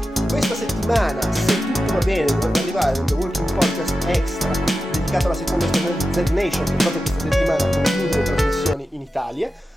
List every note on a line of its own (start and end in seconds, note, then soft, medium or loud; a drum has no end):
0.00 3.04 A3 medium
0.00 3.04 C#4 medium
0.00 0.94 G#4 medium
0.00 closed hi-hat soft
0.16 0.28 A1 medium
0.16 closed hi-hat loud
0.29 0.42 A1 medium
0.29 closed hi-hat medium
0.43 snare loud
0.43 closed hi-hat medium
0.56 closed hi-hat soft
0.69 0.81 A1 medium
0.69 kick medium
0.69 closed hi-hat medium
0.82 0.95 E2 medium
0.82 closed hi-hat medium
0.96 3.06 F#4 medium
0.96 kick loud
0.96 closed hi-hat medium
1.09 closed hi-hat soft
1.22 1.34 A1 medium
1.22 closed hi-hat medium
1.35 1.48 A1 medium
1.35 snare soft
1.35 closed hi-hat medium
1.49 snare loud
1.49 closed hi-hat medium
1.62 closed hi-hat soft
1.75 1.88 A1 medium
1.75 closed hi-hat medium
1.89 2.01 A1 medium
1.89 closed hi-hat medium
2.02 kick loud
2.02 closed hi-hat medium
2.15 closed hi-hat soft
2.28 2.41 A1 medium
2.28 closed hi-hat loud
2.42 2.54 A1 medium
2.42 closed hi-hat medium
2.55 snare loud
2.55 closed hi-hat medium
2.68 closed hi-hat soft
2.82 2.94 A1 medium
2.82 kick medium
2.82 closed hi-hat medium
2.95 3.07 E2 medium
2.95 closed hi-hat medium
3.08 7.29 F#3 medium
3.08 8.73 C#4 medium
3.08 7.29 E4 medium
3.08 7.29 A4 loud
3.08 kick loud
3.08 closed hi-hat medium
3.22 closed hi-hat soft
3.35 3.47 F#1 medium
3.35 closed hi-hat medium
3.48 3.60 F#1 medium
3.48 closed hi-hat medium
3.62 snare loud
3.62 closed hi-hat medium
3.75 closed hi-hat soft
3.88 4.00 F#1 medium
3.88 closed hi-hat medium
4.01 4.13 F#1 medium
4.01 closed hi-hat medium
4.14 kick loud
4.14 closed hi-hat medium
4.28 closed hi-hat soft
4.41 4.53 F#1 medium
4.41 closed hi-hat loud
4.54 4.66 F#1 medium
4.54 closed hi-hat medium
4.68 snare loud
4.68 closed hi-hat medium
4.81 closed hi-hat soft
4.94 5.06 F#1 loud
4.94 kick medium
4.94 closed hi-hat medium
5.07 5.19 C#2 medium
5.07 closed hi-hat medium
5.21 kick loud
5.21 closed hi-hat medium
5.34 closed hi-hat soft
5.47 5.59 F#1 medium
5.47 closed hi-hat medium
5.60 5.73 F#1 medium
5.60 snare soft
5.60 closed hi-hat medium
5.74 snare loud
5.74 closed hi-hat soft
5.87 closed hi-hat soft
6.00 6.12 F#1 medium
6.00 closed hi-hat medium
6.14 6.26 F#1 medium
6.14 closed hi-hat medium
6.27 kick loud
6.27 closed hi-hat soft
6.40 closed hi-hat soft
6.53 6.65 F#1 medium
6.53 closed hi-hat medium
6.67 6.79 F#1 medium
6.67 closed hi-hat medium
6.80 snare loud
6.80 closed hi-hat medium
6.93 closed hi-hat soft
7.06 7.19 F#1 loud
7.06 kick medium
7.06 closed hi-hat medium
7.20 7.32 E1 medium
7.20 closed hi-hat soft
7.32 8.73 D3 medium
7.32 8.73 F#3 medium
7.32 7.87 C#5 loud
7.32 kick loud
7.32 closed hi-hat medium
7.46 closed hi-hat soft
7.60 7.72 F#1 medium
7.60 closed hi-hat medium
7.73 7.85 F#1 medium
7.73 closed hi-hat medium
7.85 8.40 B4 loud
7.85 snare loud
7.85 closed hi-hat soft
7.99 closed hi-hat soft
8.12 8.25 F#1 medium
8.12 closed hi-hat medium
8.26 8.38 F#1 medium
8.26 closed hi-hat medium
8.38 8.73 A4 loud
8.38 kick loud
8.38 closed hi-hat soft
8.53 closed hi-hat soft
8.66 8.73 F#1 medium
8.66 closed hi-hat medium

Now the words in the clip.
Questa settimana, se tutto va bene, dovrebbe arrivare un The Walking Podcast Extra dedicato alla seconda stagione di Z Nation, che proprio questa settimana conclude le trasmissioni in Italia.